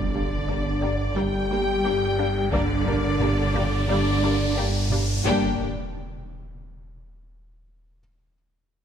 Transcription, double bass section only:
Already playing: G1
0.48 G1
1.16 G1
1.84 G1
2.52 G1
3.20 G1
3.88 G1
4.57 G1
5.25 G1

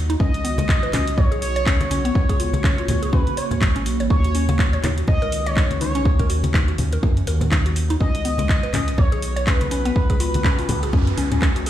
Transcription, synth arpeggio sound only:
0.10 D#4
0.20 C#4
0.44 B3
0.58 G#3
0.83 B4
0.93 C#4
1.18 C#5
1.32 G#4
1.56 C#5
1.66 C#4
1.91 C#4
2.05 B3
2.29 G#4
2.40 F4
2.64 C#4
2.78 F4
3.02 G#4
3.13 C#4
3.37 C#5
3.62 G#3
3.76 C#4
4.00 C#5
4.10 D#4
4.35 C#4
4.49 A#3
4.73 C#5
4.84 D#4
5.08 D#5
5.22 A#4
5.47 D#5
5.57 D#4
5.81 D#4
5.95 C#4
6.19 A#4
6.30 F#4
6.54 D#4
6.68 F#4
6.93 A#4
7.03 D#4
7.27 A#4
7.52 D#4
7.66 F#4
7.90 D#4
8.00 C#4
8.25 B3
8.39 G#3
8.63 B4
8.74 C#4
8.98 C#5
9.12 G#4
9.36 C#5
9.47 C#4
9.71 C#4
9.85 B3
10.10 G#4
10.20 F4
10.44 C#4
10.59 F4
10.83 G#4
10.93 C#4
11.18 C#4
11.32 C#4
11.42 C#4
11.56 F#4

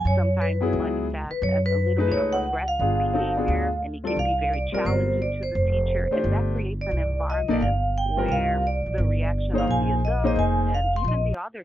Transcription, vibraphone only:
0.07 C#5
0.42 B4
1.31 B4
1.43 C#5
1.66 B4
2.12 C#5
2.33 F#5
2.68 F5
4.07 D5
4.19 F5
4.54 D5
4.75 D5
4.86 C5
5.22 D5
5.43 C5
5.55 C5
6.81 D5
7.30 D#5
7.51 D5
7.62 F5
7.98 G5
8.32 F5
8.67 D5
9.58 F5
9.71 G#5
10.05 D#5
10.27 D#5
10.39 G#5
10.75 F5
10.96 C6
11.08 D#5

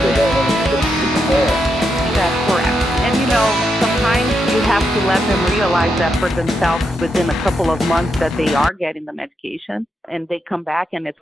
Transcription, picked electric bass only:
0.00 A1
0.15 A1
0.33 A1
0.49 A1
0.65 D#2
0.83 E1
1.17 E1
1.32 E1
1.49 E1
1.65 E1
1.83 C#2
1.99 E1
2.15 E1
2.32 E1
2.48 E1
2.65 E1
2.82 E1
2.98 E1
3.16 E1
3.32 A1
3.49 A1
3.81 A1
3.99 A1
4.14 A1
4.31 A1
4.49 F#1
4.65 A1
4.82 E1
4.98 E1
5.16 E1
5.31 E1
5.48 E1
5.65 E1
5.82 E1
5.98 E1
6.14 E1
6.31 E1
6.48 A1
6.81 E1
6.99 E1
7.15 C#2
7.31 E1
7.48 E1
7.64 E1
7.82 E1
7.97 E1
8.14 E1
8.34 B1
8.48 E1
8.64 A1

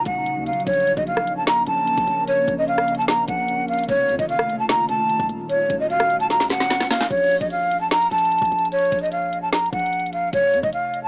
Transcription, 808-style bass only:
0.06 D#1
0.36 D#2
0.51 D#1
0.67 A#1
0.97 A#1
1.67 A#1
1.98 A#1
2.07 A#1
2.48 A#1
3.28 A#1
3.89 F1
4.09 F2
4.19 F1
4.89 F1
5.20 F1
5.29 D#1
5.70 D#1
7.11 A#1
7.41 A#1
8.11 A#1
8.42 A#1
8.52 A#1
8.92 A#1
9.73 A#1
10.33 F1
10.53 F2
10.63 F1

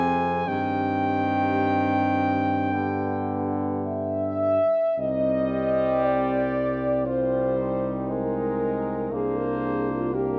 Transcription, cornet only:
Already playing: G#5
0.48 G5
4.98 D#4
5.52 G4
7.06 F4
7.58 D#4
9.13 C5
10.14 A#4

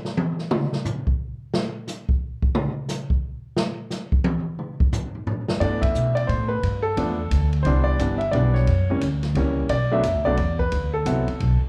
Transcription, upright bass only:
5.60 G2
5.82 muted upright bass stroke
5.95 B2
6.29 A2
6.63 G2
6.97 E2
7.31 D2
7.65 C2
7.99 G1
8.32 B1
8.67 F#2
9.01 D2
9.35 C#2
9.69 B1
10.03 F#2
10.14 D2
10.26 B1
10.38 E2
10.72 D2
11.06 C2
11.28 muted upright bass stroke
11.40 B1
11.62 muted upright bass stroke

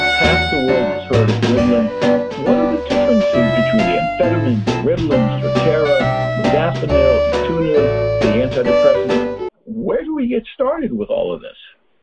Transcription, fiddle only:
Already playing: F#5
1.56 D5
1.86 B4
2.31 A4
2.46 B4
2.89 D5
3.34 E5
3.79 F5
5.11 C5
5.41 D5
5.86 F#5
6.00 E5
6.88 D5
7.32 B4
7.61 C5
7.75 D5
8.65 D5
8.95 B4
9.08 B4
9.39 A4

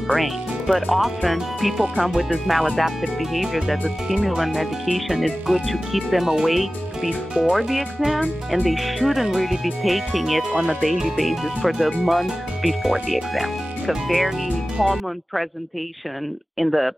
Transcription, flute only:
1.24 C#6
1.42 B5
2.15 A5
2.34 G#5
2.53 B5
2.71 A5
2.90 G#5
3.08 F#5
3.26 G#5
3.44 A5
3.63 F#5
4.19 A5
4.37 G#5
5.10 F#5
5.28 E5
5.47 G#5
5.54 A5
5.61 G#5
5.83 A5
8.61 F#5
8.97 D#5
9.34 G#5
9.71 F#5
10.08 C#6
10.28 B5
11.01 A5
11.20 G#5
11.38 B5
11.57 A5
11.76 G#5
11.94 F#5
12.12 G#5
12.29 A5
12.48 F#5
13.04 F#5
13.23 G#5
13.98 B5
14.34 A5
14.52 G#5
14.70 A5

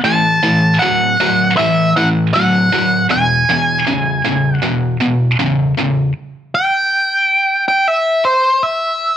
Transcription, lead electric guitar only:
0.04 A5
0.79 F#5
1.57 E5
1.96 F#5
2.34 F#5
3.11 G#5
4.56 F#5
6.55 G5
7.68 G5
7.88 E5
8.25 C5
8.63 E5

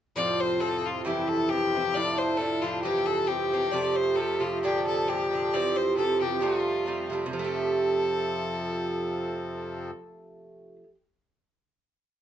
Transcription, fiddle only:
0.16 D5
0.40 C5
0.61 A4
0.85 F4
1.05 G4
1.28 A4
1.49 G4
1.94 D5
2.18 C5
2.38 A4
2.62 F4
2.83 G4
3.06 A4
3.27 G4
3.71 D5
3.91 D5
3.96 C5
4.16 A4
4.40 F4
4.62 G4
4.87 A4
5.08 G4
5.53 D5
5.76 C5
5.97 A4
6.21 G4
6.43 F4
7.33 A4

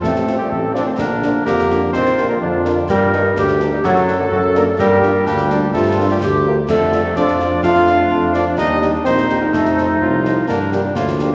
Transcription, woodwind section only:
0.05 C4
1.00 D4
1.46 G4
1.93 F4
2.89 A#4
3.39 G4
3.85 A4
4.80 A#4
5.26 D4
5.76 F4
6.23 G4
6.71 A4
7.16 F4
7.62 D4
9.07 D#4
10.48 D4
10.95 A#3

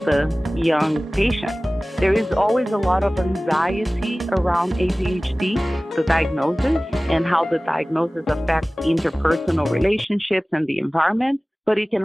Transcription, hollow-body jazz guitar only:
Already playing: C#5
1.48 F5
1.65 D#5
1.82 C#5
1.98 D#5
2.15 C#5
2.33 A#4
2.49 C#5
2.67 G#4
2.79 A4
2.83 A#4
3.02 G#4
3.19 F4
3.35 F4
5.56 F4
5.73 G#4
5.91 A#4
6.25 C#5
6.42 D#5
6.76 E5
6.93 D#5
7.09 C#5
7.43 F5
8.27 C#4 D#4 G#4 C5
8.62 muted hollow-body jazz guitar stroke
8.78 C#4 D#4 G#4 C#5
9.13 muted hollow-body jazz guitar stroke
9.30 C#4 D#4 G#4 C#5
9.48 muted hollow-body jazz guitar stroke
9.65 C#4 D#4 G#4 C#5
9.98 muted hollow-body jazz guitar stroke

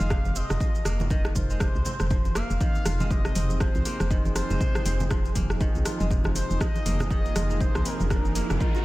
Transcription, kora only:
Already playing: D#3 A#3 C4 F4
0.00 G#3
0.10 C3
0.35 C4
0.60 F3
0.85 A#3
1.10 D#3
1.36 F4
1.50 G#3
1.61 C3
1.86 C4
2.11 F3
2.36 A#3
2.61 D#3
2.86 F4
3.00 G#3
3.11 C3
3.35 C4
3.61 F3
3.85 A#3
4.11 D#3
4.35 F4
4.50 G#3
4.60 C3
4.86 C4
5.10 F3
5.36 A#3
5.61 D#3
5.86 F4
6.00 G#3
6.11 C3
6.36 C4
6.61 F3
6.86 A#3
7.10 D#3
7.35 F4
7.50 G#3
7.60 C3
7.86 C4
8.11 F3
8.36 A#3
8.61 D#3

